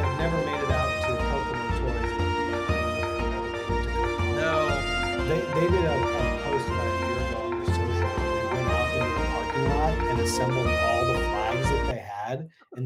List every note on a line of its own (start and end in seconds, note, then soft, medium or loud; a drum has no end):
0.00 0.13 F3 soft
0.00 0.12 G3 medium
0.00 0.11 A3 soft
0.00 0.18 C5 medium
0.00 0.19 C5 medium
0.00 bodhran medium
0.11 0.19 F3 soft
0.11 0.19 G3 soft
0.11 0.19 A3 soft
0.11 0.19 G4 medium
0.19 0.34 C2 medium
0.19 0.38 F2 medium
0.19 0.38 C3 medium
0.19 0.36 F3 medium
0.19 0.37 G3 medium
0.19 0.38 A3 medium
0.19 0.38 G4 medium
0.19 0.55 C5 medium
0.19 0.52 C5 medium
0.19 bodhran medium
0.37 0.46 F3 medium
0.37 0.46 G3 medium
0.37 0.45 A3 medium
0.37 0.44 G4 medium
0.45 0.63 F3 soft
0.45 0.62 G3 soft
0.45 0.61 A3 soft
0.45 0.60 G4 medium
0.53 0.70 D5 medium
0.53 0.71 D5 medium
0.53 bodhran medium
0.61 0.69 F3 soft
0.61 0.69 G3 soft
0.61 0.70 A3 medium
0.61 0.69 G4 medium
0.69 1.08 D#2 medium
0.69 0.87 D#3 medium
0.69 0.87 G3 medium
0.69 0.86 A#3 medium
0.69 0.88 D#4 medium
0.69 0.88 A#4 medium
0.69 1.21 D#5 loud
0.69 1.21 D#5 medium
0.69 bodhran medium
0.88 0.96 G3 medium
0.88 0.96 A#3 medium
0.88 0.96 D#4 medium
0.88 0.95 A#4 medium
0.96 1.13 G3 soft
0.96 1.12 D#4 medium
0.96 1.10 A#4 medium
1.04 bodhran medium
1.12 1.19 G3 soft
1.12 1.20 D#4 soft
1.12 1.20 A#4 medium
1.19 1.33 A#1 medium
1.19 1.38 D#3 medium
1.19 1.37 G3 medium
1.19 1.37 A#3 medium
1.19 1.38 D#4 medium
1.19 1.53 A#4 medium
1.19 1.51 A#4 medium
1.19 1.39 A#4 medium
1.19 bodhran medium
1.38 1.46 G3 medium
1.38 1.46 A#3 medium
1.38 1.46 D#4 medium
1.38 1.45 A#4 medium
1.46 1.63 G3 soft
1.46 1.62 D#4 soft
1.46 1.60 A#4 medium
1.53 1.70 A#4 medium
1.53 bodhran medium
1.62 1.69 G3 soft
1.62 1.70 D#4 medium
1.62 1.70 A#4 medium
1.68 2.07 A#1 medium
1.68 1.86 A#3 medium
1.68 1.87 D4 medium
1.68 1.88 F4 medium
1.68 1.87 A4 medium
1.68 1.78 A4 medium
1.68 1.88 A#4 medium
1.68 bodhran medium
1.87 1.95 A#3 medium
1.87 1.96 D4 medium
1.87 1.96 F4 medium
1.87 2.04 A4 medium
1.87 1.94 A#4 medium
1.95 2.12 D4 soft
1.95 2.11 F4 medium
1.95 2.10 A#4 medium
2.02 2.16 A#4 loud
2.02 2.18 A#4 medium
2.02 bodhran medium
2.11 2.18 D4 medium
2.11 2.19 F4 medium
2.11 2.19 A#4 medium
2.18 2.33 F2 medium
2.18 2.36 A#3 medium
2.18 2.36 D4 medium
2.18 2.37 F4 medium
2.18 2.54 A#4 loud
2.18 2.50 A#4 medium
2.18 2.38 A#4 medium
2.18 bodhran medium
2.37 2.45 A#3 medium
2.37 2.46 D4 medium
2.37 2.45 F4 medium
2.37 2.43 A#4 medium
2.44 2.61 D4 soft
2.44 2.60 F4 soft
2.44 2.59 A#4 medium
2.44 2.55 D#5 medium
2.52 2.69 D5 medium
2.52 2.67 D5 medium
2.52 bodhran medium
2.60 2.68 D4 soft
2.60 2.68 F4 medium
2.60 2.68 A#4 medium
2.67 3.07 D#2 medium
2.67 2.87 D#3 medium
2.67 2.85 G3 medium
2.67 2.84 A#3 medium
2.67 2.86 F4 medium
2.67 2.87 A#4 medium
2.67 3.21 D#5 medium
2.67 3.20 D#5 loud
2.67 bodhran medium
2.86 2.95 G3 medium
2.86 2.95 A#3 medium
2.86 2.94 F4 medium
2.86 2.93 A#4 medium
2.94 3.11 G3 soft
2.94 3.10 F4 medium
2.94 3.09 A#4 medium
3.03 bodhran medium
3.10 3.18 G3 soft
3.10 3.18 F4 soft
3.10 3.19 A#4 soft
3.18 3.32 A#1 medium
3.18 3.37 D#3 medium
3.18 3.36 G3 medium
3.18 3.35 A#3 medium
3.18 3.37 F4 medium
3.18 3.28 A#4 medium
3.18 3.31 A#4 medium
3.18 3.38 A#4 medium
3.18 bodhran medium
3.29 3.40 A#4 medium
3.37 3.45 G3 medium
3.37 3.45 A#3 medium
3.37 3.44 F4 medium
3.37 3.43 A#4 medium
3.41 3.52 A#4 medium
3.41 3.67 A#4 medium
3.41 3.58 A#4 soft
3.46 3.61 G3 soft
3.46 3.60 F4 soft
3.54 3.68 D5 medium
3.54 bodhran soft
3.60 3.68 G3 soft
3.60 3.68 F4 soft
3.60 3.68 A#4 soft
3.68 4.07 A#1 medium
3.68 3.85 A#3 medium
3.68 3.86 D4 medium
3.68 3.87 F4 medium
3.68 3.85 A#4 medium
3.68 3.87 A#4 medium
3.68 bodhran medium
3.86 3.95 A#3 medium
3.86 3.95 D4 medium
3.86 3.94 F4 medium
3.86 4.03 A#4 medium
3.86 4.05 A#4 medium
3.86 3.93 A#4 medium
3.94 4.12 D4 soft
3.94 4.10 F4 medium
3.94 4.09 A#4 medium
4.03 4.19 D5 medium
4.03 4.17 D5 loud
4.03 bodhran medium
4.10 4.17 D4 soft
4.10 4.18 F4 soft
4.10 4.18 A#4 soft
4.18 4.33 F2 medium
4.18 4.35 A#3 medium
4.18 4.37 D4 medium
4.18 4.37 F4 medium
4.18 4.38 A#4 medium
4.18 4.54 D5 medium
4.18 4.55 D5 medium
4.18 bodhran medium
4.36 4.45 A#3 medium
4.36 4.45 D4 medium
4.36 4.45 F4 medium
4.36 4.43 A#4 medium
4.45 4.61 D4 soft
4.45 4.61 F4 soft
4.45 4.59 A#4 soft
4.53 4.69 D#5 loud
4.53 4.69 D#5 medium
4.53 bodhran medium
4.60 4.68 D4 soft
4.60 4.69 F4 medium
4.60 4.69 A#4 medium
4.68 5.07 F1 medium
4.68 4.85 F3 medium
4.68 4.88 A3 medium
4.68 4.87 C4 medium
4.68 4.88 F4 medium
4.68 5.14 F5 medium
4.68 5.15 F5 loud
4.68 bodhran medium
4.86 4.95 F3 medium
4.86 4.95 A3 medium
4.86 4.95 C4 medium
4.86 4.93 F4 medium
4.94 5.11 A3 medium
4.94 5.12 C4 soft
4.94 5.09 F4 medium
5.03 bodhran medium
5.10 5.18 A3 soft
5.10 5.18 C4 soft
5.10 5.19 F4 medium
5.10 5.22 D5 medium
5.18 5.33 C2 medium
5.18 5.35 F3 medium
5.18 5.37 A3 medium
5.18 5.36 C4 medium
5.18 5.38 F4 medium
5.18 5.52 C5 medium
5.18 bodhran medium
5.36 5.45 F3 medium
5.36 5.44 A3 medium
5.36 5.45 C4 medium
5.36 5.43 F4 medium
5.44 5.60 A3 soft
5.44 5.61 C4 soft
5.44 5.59 F4 soft
5.52 5.67 C5 medium
5.52 5.70 C5 loud
5.52 bodhran medium
5.60 5.69 A3 soft
5.60 5.69 C4 soft
5.60 5.68 F4 medium
5.68 6.07 D#2 loud
5.68 5.87 D#3 medium
5.68 5.85 G3 medium
5.68 5.86 A#3 medium
5.68 5.87 D#4 medium
5.68 5.87 F4 medium
5.68 5.86 A#4 medium
5.68 5.86 A#4 loud
5.68 bodhran medium
5.86 5.94 G3 medium
5.86 5.95 A#3 medium
5.86 5.94 D#4 medium
5.86 5.93 F4 medium
5.86 6.05 A#4 medium
5.86 6.04 A#4 medium
5.94 6.12 A#3 medium
5.94 6.11 D#4 medium
5.94 6.09 F4 medium
6.03 6.21 D5 medium
6.03 6.18 D5 loud
6.03 bodhran medium
6.10 6.18 A#3 soft
6.10 6.18 D#4 soft
6.10 6.18 F4 medium
6.18 6.33 A#1 medium
6.18 6.36 D#3 medium
6.18 6.35 G3 medium
6.18 6.36 A#3 loud
6.18 6.37 D#4 medium
6.18 6.37 F4 medium
6.18 6.36 D#5 loud
6.18 6.36 D#5 medium
6.18 bodhran medium
6.36 6.44 G3 soft
6.36 6.45 A#3 medium
6.36 6.45 D#4 medium
6.36 6.43 F4 medium
6.36 6.70 A#4 medium
6.45 6.62 A#3 soft
6.45 6.61 D#4 soft
6.45 6.60 F4 soft
6.53 bodhran medium
6.61 6.69 A#3 soft
6.61 6.69 D#4 medium
6.61 6.69 F4 medium
6.68 7.06 F2 medium
6.68 6.86 F3 medium
6.68 6.87 A3 medium
6.68 6.87 C4 medium
6.68 6.88 F4 medium
6.68 7.36 C5 medium
6.68 7.33 C5 loud
6.68 bodhran medium
6.87 6.95 F3 medium
6.87 6.95 A3 medium
6.87 6.95 C4 medium
6.87 6.94 F4 medium
6.95 7.10 A3 medium
6.95 7.12 C4 medium
6.95 7.09 F4 medium
7.02 bodhran soft
7.10 7.18 A3 medium
7.10 7.18 C4 soft
7.10 7.18 F4 medium
7.18 7.32 C2 medium
7.18 7.35 F3 medium
7.18 7.37 A3 loud
7.18 7.36 C4 medium
7.18 7.37 F4 loud
7.18 bodhran medium
7.36 7.44 F3 medium
7.36 7.45 A3 medium
7.36 7.45 C4 medium
7.36 7.43 F4 medium
7.44 7.60 A3 soft
7.44 7.61 C4 soft
7.44 7.59 F4 medium
7.52 bodhran medium
7.60 7.69 A3 medium
7.60 7.69 C4 soft
7.60 7.68 F4 medium
7.68 7.86 F2 medium
7.68 8.06 F2 medium
7.68 7.86 C3 medium
7.68 7.85 F3 medium
7.68 7.86 G3 medium
7.68 7.87 A3 medium
7.68 7.87 G4 medium
7.68 7.85 A4 medium
7.68 7.86 A4 medium
7.68 bodhran loud
7.86 7.94 F3 medium
7.86 7.94 G3 medium
7.86 7.94 A3 medium
7.86 7.93 G4 medium
7.86 8.04 A4 medium
7.86 8.03 A4 medium
7.94 8.11 F3 soft
7.94 8.11 G3 medium
7.94 8.10 A3 medium
7.94 8.09 G4 medium
8.02 8.18 C5 medium
8.02 8.17 C5 medium
8.02 bodhran medium
8.10 8.17 F3 soft
8.10 8.17 G3 soft
8.10 8.17 A3 soft
8.10 8.18 G4 medium
8.17 8.31 C2 medium
8.17 8.36 F2 medium
8.17 8.36 C3 medium
8.17 8.34 F3 medium
8.17 8.35 G3 medium
8.17 8.36 A3 medium
8.17 8.37 G4 medium
8.17 8.53 C5 loud
8.17 8.64 C5 medium
8.17 bodhran medium
8.35 8.44 F3 medium
8.35 8.44 G3 medium
8.35 8.44 A3 medium
8.35 8.42 G4 medium
8.44 8.60 F3 soft
8.44 8.59 G3 soft
8.44 8.59 A3 medium
8.44 8.57 G4 medium
8.52 8.68 D5 medium
8.52 bodhran medium
8.58 8.68 F3 soft
8.58 8.68 G3 soft
8.58 8.68 A3 soft
8.58 8.67 G4 medium
8.68 9.05 D#2 loud
8.68 8.86 D#3 medium
8.68 8.85 G3 medium
8.68 8.84 A#3 medium
8.68 8.85 D#4 medium
8.68 8.87 A#4 medium
8.68 9.03 D#5 loud
8.68 9.03 D#5 medium
8.68 bodhran medium
8.85 8.94 G3 medium
8.85 8.93 A#3 medium
8.85 8.93 D#4 medium
8.85 8.92 A#4 medium
8.93 9.10 G3 soft
8.93 9.09 D#4 medium
8.93 9.07 A#4 medium
9.01 9.18 C5 loud
9.01 9.16 C5 medium
9.01 bodhran medium
9.09 9.17 G3 soft
9.09 9.17 D#4 medium
9.09 9.17 A#4 medium
9.16 9.31 A#1 medium
9.16 9.35 D#3 medium
9.16 9.35 G3 medium
9.16 9.34 A#3 medium
9.16 9.36 D#4 medium
9.16 9.48 A#4 medium
9.16 9.51 A#4 loud
9.16 9.36 A#4 medium
9.16 bodhran medium
9.35 9.43 G3 medium
9.35 9.43 A#3 medium
9.35 9.44 D#4 medium
9.35 9.42 A#4 medium
9.43 9.60 G3 soft
9.43 9.60 D#4 soft
9.43 9.58 A#4 medium
9.50 9.68 A#4 medium
9.50 bodhran medium
9.59 9.68 G3 soft
9.59 9.68 D#4 soft
9.59 9.67 A#4 medium
9.66 10.04 A#1 medium
9.66 9.84 A#3 medium
9.66 9.85 D4 medium
9.66 9.85 F4 medium
9.66 9.84 A4 medium
9.66 9.81 A4 loud
9.66 9.86 A#4 medium
9.66 bodhran loud
9.81 9.99 A4 medium
9.81 9.85 A#4 medium
9.85 9.93 A#3 medium
9.85 9.93 D4 medium
9.85 9.93 F4 medium
9.85 10.02 A4 medium
9.85 9.91 A#4 medium
9.92 10.10 D4 medium
9.92 10.09 F4 medium
9.92 10.07 A#4 medium
10.00 10.15 A#4 medium
10.00 10.15 A#4 loud
10.00 bodhran medium
10.08 10.16 D4 soft
10.08 10.16 F4 medium
10.08 10.16 A#4 medium
10.16 10.30 F2 medium
10.16 10.33 A#3 medium
10.16 10.34 D4 medium
10.16 10.35 F4 medium
10.16 10.33 A#4 medium
10.16 10.48 A#4 medium
10.16 10.35 A#4 loud
10.16 bodhran medium
10.34 10.42 A#3 medium
10.34 10.43 D4 medium
10.34 10.43 F4 medium
10.34 10.41 A#4 medium
10.34 10.52 C5 medium
10.42 10.59 D4 soft
10.42 10.59 F4 medium
10.42 10.57 A#4 soft
10.50 10.68 D5 medium
10.50 10.65 D5 loud
10.50 bodhran soft
10.58 10.66 D4 soft
10.58 10.66 F4 medium
10.58 10.66 A#4 medium
10.65 11.03 D#2 medium
10.65 10.84 D#3 medium
10.65 10.84 G3 medium
10.65 10.83 A#3 medium
10.65 10.84 F4 medium
10.65 10.85 A#4 medium
10.65 11.17 D#5 loud
10.65 11.18 D#5 loud
10.65 bodhran medium
10.84 10.92 G3 medium
10.84 10.92 A#3 medium
10.84 10.91 F4 medium
10.84 10.90 A#4 medium
10.91 11.08 G3 soft
10.91 11.07 F4 medium
10.91 11.05 A#4 medium
11.07 11.14 G3 medium
11.07 11.15 F4 medium
11.07 11.15 A#4 medium
11.14 11.29 A#1 medium
11.14 11.33 D#3 medium
11.14 11.32 G3 medium
11.14 11.31 A#3 medium
11.14 11.32 F4 medium
11.14 11.34 A#4 loud
11.14 11.33 A#4 medium
11.14 11.36 A#4 medium
11.14 bodhran medium
11.32 11.41 G3 medium
11.32 11.41 A#3 medium
11.32 11.40 F4 medium
11.32 11.39 A#4 medium
11.32 11.50 C5 medium
11.32 11.51 C5 medium
11.40 11.58 G3 soft
11.40 11.57 F4 medium
11.40 11.55 A#4 medium
11.49 11.67 D5 medium
11.49 11.66 D5 medium
11.49 bodhran medium
11.56 11.64 G3 soft
11.56 11.64 F4 soft
11.56 11.65 A#4 medium
11.64 11.91 A#1 medium
11.64 11.80 A#3 medium
11.64 11.81 D4 medium
11.64 11.82 F4 medium
11.64 11.82 A#4 loud
11.64 11.82 A#4 medium
11.64 11.83 A#4 medium
11.64 bodhran medium
11.81 11.90 A#3 medium
11.81 11.91 D4 medium
11.81 11.90 F4 medium
11.81 11.91 A#4 medium
11.81 11.91 A#4 loud
11.81 11.89 A#4 medium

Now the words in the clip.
I've never made it out to Kokomo Toys in Indiana. I don't know if you've ever made it to Kokomo. No, They they did a, a post about a year ago on their social where they went out into the parking lot and assembled all the Flaggs that they had, and